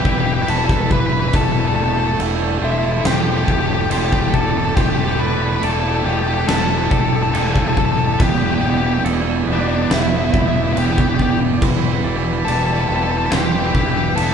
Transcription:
Already playing: B2 E3 G3
0.01 E1 E4 G4 B4, kick
0.09 E4 G4 B4
0.17 E4 G4 B4
0.24 E4 G4 B4
0.31 E4 G4 B4
0.38 E4 G4 B4
0.47 E1 C4 E4 A4 B4, crash
0.55 E4 A4 B4
0.63 E4 A4 B4
0.69 E4 A4 B4, kick, snare
0.80 E4 A4 B4
0.86 E4 B4
0.90 E3 E4 B4, kick
0.96 B4
1.00 E4 B4
1.07 E4 B4
1.13 B4
1.18 E4 B4
1.24 E4 B4
1.28 B4
1.33 E1 E3 E4 A4 B4, kick, crash
1.42 E4 A4
1.49 E4 A4
1.57 E4 A4
1.65 E4 A4
1.73 E1 A3 E4 A4
1.80 E4 A4
1.88 E4 A4
1.93 E4 A4
1.99 E4 A4
2.04 A4
2.08 E4 A4
2.13 A4
2.19 E1 E3 E4 A4, crash
2.27 E4 A4
2.35 E4 A4
2.43 E4 A4
2.50 E4 A4
2.58 E1 E4 A4
2.62 A3 E4 C5
2.67 E4 A4
2.71 E4 A4
2.79 E4
2.83 E4 A4
2.90 E4 A4
2.97 E4 A4
3.04 E1 C4 E4 G4 A4 C5, snare, crash
3.12 E4 G4 A4
3.20 E4 G4 A4
3.28 E4 G4 A4
3.36 E4 G4 A4
3.43 E4 G4 A4
3.48 E1 E4 G4, kick
3.52 A4
3.59 E4 G4 A4
3.66 E4 G4 A4
3.73 E4 G4 A4
3.81 E4 G4 A4
3.90 E1 C4 E4 G4 A4 C5, crash
3.97 E4 G4 A4
4.05 E4 G4 A4
4.13 E4 G4 A4, kick
4.20 E4 G4 A4
4.28 E4 G4 A4
4.34 E3 E4 A4 D5, kick
4.38 A4
4.44 E4 A4
4.50 E4 A4
4.58 E4 A4
4.65 E4 A4
4.75 E1 E3 E4 G4 A4 C5, kick, crash
4.82 E4 G4 A4
4.90 E4 G4 A4
4.98 E4 G4 A4
5.04 E4 G4 A4
5.12 E4 G4 A4
5.19 E1 A3 E4 B4 D5
5.24 A4 B4
5.30 E4 A4 B4
5.37 E4 A4
5.42 E4 A4 B4
5.49 A4 B4
5.53 E4 B4
5.60 E1 E3 E4 A4 D5, crash
5.64 E4 A4
5.69 A4
5.75 E4 A4
5.80 E4 A4
5.88 E4 A4
5.95 E4 A4
5.99 A4
6.04 E1 A3 E4 G4 A4
6.12 E4 G4 A4
6.20 E4 G4 A4
6.27 E4 G4 A4
6.34 E4 G4 A4
6.41 E4 G4 A4
6.47 E1 D4 A4 B4, snare, crash
6.52 E4 A4
6.59 E4 A4
6.67 E4 A4
6.75 E4 A4
6.81 E4 A4
6.89 E1 E4 G4 A4, kick
6.98 E4 A4
7.04 E4 A4
7.09 E4 A4
7.16 A4
7.20 E4 A4
7.27 E4 A4
7.32 E1 D4 E4 G4 A4, crash
7.36 A4
7.41 E4 G4 A4
7.47 G4 A4
7.52 E4 G4 A4
7.56 E4 A4, kick
7.62 G4 A4
7.67 E4 A4
7.71 E4 G4 A4
7.77 E3 E4 A4, kick
7.82 A4
7.89 E4 A4
7.97 E4 A4
8.04 E4 A4
8.12 E4 A4
8.19 E1 E2 B3 E4 G4 B4, kick, crash
8.28 B3 E4 G4
8.34 B3 E4
8.38 G4
8.43 B3 E4 G4
8.51 B3 E4 G4
8.59 E1 B2 B3 E4 G4
8.66 B3 E4 G4
8.74 B3 E4 G4
8.82 B3 E4
8.86 B3 E4 G4
8.94 G4
8.98 B3 E4
9.03 E1 E3 B3 E4 A4, crash
9.12 B3 E4
9.21 B3 E4
9.28 B3 E4
9.36 B3 E4
9.44 E1 B3 E4 B4
9.49 G3 B3 D4 E4
9.59 B3 D4 E4
9.66 B3 D4 E4
9.75 B3 D4 E4
9.82 B3 D4 E4
9.90 E1 B3 E4 B4, snare, crash
9.98 B3 E4
10.06 B3 E4
10.14 B3 E4
10.21 B3 E4
10.30 E1 B3 E4, kick
10.38 B3 E4
10.45 B3 E4
10.52 B3 E4
10.56 B3 E4
10.64 E4
10.68 B3 E4
10.73 E1 B3 E4 B4
10.77 B3 G4, crash
10.84 B3 E4 G4
10.91 B3 E4 G4
10.98 B3 E4 G4, kick
11.06 B3 E4 G4
11.15 B3 E4 G4
11.19 E3 E4 G4 D5, kick
11.23 B3
11.30 B3 E4 G4
11.38 B3 E4
11.44 B3 E4
11.53 B3 E4
11.61 E1 E2 C4 E4 B4, kick, crash
11.70 E4 B4
11.78 E4 B4
11.85 E4 B4
11.94 E4 B4
12.01 E1 E4 B4 D5
12.06 E3 E4 B4
12.16 E4 B4
12.23 E4 B4
12.31 E4 B4
12.39 E4 B4
12.45 E1 G3 E4 A4 B4 D5, crash
12.52 E4 A4 B4
12.59 E4 A4
12.63 A4 B4
12.70 E4 B4
12.74 E4 A4
12.79 A4 B4
12.85 E4 B4
12.89 E1 C4 E4 A4
12.94 A4 B4
12.99 E4 B4
13.04 E4 A4
13.09 A4 B4
13.17 E4 A4 B4
13.24 E4 A4 B4
13.30 E1 C4 E4 G4 B4, snare, crash
13.37 E4 G4 B4
13.44 E4 G4
13.49 G4 B4
13.55 E4 B4
13.59 E4 G4
13.64 G4 B4
13.69 E4 B4
13.74 E1 E4 G4 B4, kick
13.80 G4 B4
13.85 E4 B4
13.89 E4 G4
13.95 G4 B4
14.00 E4 G4 B4
14.08 E4 B4
14.16 E1 B3 E4 A4 B4, crash
14.24 E4 A4 B4

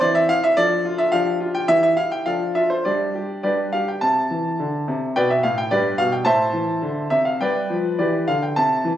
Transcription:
0.01 E3 C4 E4 D5
0.15 E5
0.29 E4 F5
0.44 E5
0.57 F3 D4 A4 D5
0.85 F4
0.98 E5
1.12 F3 D4 G4 F5
1.40 F4
1.55 G5
1.68 E3 E4 G4 E5
1.83 E5
1.97 E4 F5
2.12 G5
2.26 F3 D4 A4 F5
2.55 F4 E5
2.70 C5
2.85 G3 D4 G4 D5
3.15 G4
3.43 G3 D4 G4 B4 D5
3.73 G4 F5
3.88 G5
4.01 C3 A5
4.31 E3
4.59 D3
4.88 C3
5.16 B2 B4 D5 G5
5.30 E5
5.43 A2 F5
5.58 G5
5.71 G2 G4 B4 D5
5.98 B2 F5
6.12 G5
6.25 A2 C5 E5 A5
6.53 E3
6.82 D3
7.10 C3 E5
7.25 F5
7.41 G3 B4 D5 G5
7.70 F3
7.99 E3 G4 B4 D5
8.28 D3 F5
8.43 G5
8.56 C3 A5
8.85 E3

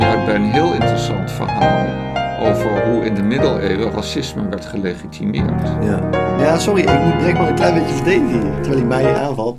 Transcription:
0.00 G#1 C3 C4 F4 C5 F5 G#5
0.54 G5
0.80 A#1 D3 A#3 F4 A#4 D5 F5
1.48 G#5
1.61 C2 G3 A#3 D#4 C5 D#5 G5
2.16 F5
2.44 A#1 G#3 A#3 F4 D#5
2.60 C5
2.76 G#4 A#4 D5
3.38 D#2 G3 A#3 D#4 G4 A#4 D#5
5.37 D#1 D#2
5.51 F#3
5.64 D#4
5.77 A#3
5.89 F#3
6.03 D#4
6.13 F#4 A#4 C#5
6.28 F#3
6.39 D#4 F#4 A#4 D#5
6.52 A#3
6.66 F#3
6.78 D#4
6.87 D#1 D#2 G#4 B4 F5
7.00 G#3
7.13 F4
7.24 B3
7.36 G#3 F#5
7.48 F4
7.60 D#5 F5 G#5
7.72 G#3
7.85 F4
7.96 B3
8.08 G#3
8.19 F4
8.33 D2
8.45 G#3
8.58 F4
8.68 A#3
8.80 G#3
8.92 F4
9.03 G#4 A#4 D#5

